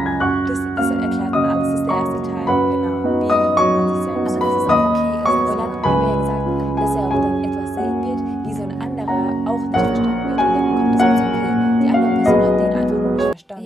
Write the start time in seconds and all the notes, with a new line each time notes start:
Already playing: C#2 C#4 F4 F5 F#5 G#5 A#5 B5 F6 F#6 G#6 A#6 B6
0.06 G#5 G#6
0.20 F#2 F#5 C#6 F#6
0.77 A#3 C#4 F#4 F5 F6
1.33 C#3 D#5 D#6
1.89 A#3 C#4 F#4 C#5 A#5 C#6
2.47 F#2 B4 F#5 B5
3.04 B3 D#4 F#4
3.30 D#5 D#6
3.57 F#3 C#5 C#6
4.15 B3 D#4 F#4
4.41 B4 B5
4.67 D#2 D#5 B5 D#6
5.26 B3 F#4 C#5 C#6
5.84 C#2 B4 G#5 B5
6.46 C#4 F4
6.77 G#4 G#5
7.11 F#2 G#4 C#5 G#5
7.77 A#3 C#4 F#4 C#5 F#5
8.44 C#3
9.08 A#3 C#4 F#4 C#5 F#5 A#5
9.74 A#1 A#4 C#5 F#5
9.92 A#2
10.08 A#3
10.24 C#4
10.38 F#4 G#5
10.55 C#4
10.70 A#3
10.85 A#2
11.00 A#3 A#4 C#5 F#5
11.17 A#2
11.32 A#3
11.49 A#2
11.64 A#3
11.80 C#4
11.94 F#4 F5
12.11 C#4
12.26 B1 G#4 B4 D#5
12.44 B2
12.59 G#3
12.75 B3
12.90 G#4
13.05 B3
13.19 G#4 C#5